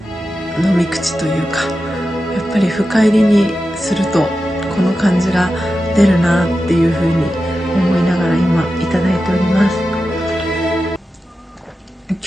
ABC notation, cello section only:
X:1
M:4/4
L:1/8
Q:1/4=68
K:E
V:1 name="Cello section"
E2 C2 B,2 E2 | C2 B,2 A, B,2 C | =C2 B,2 A,2 E2 |]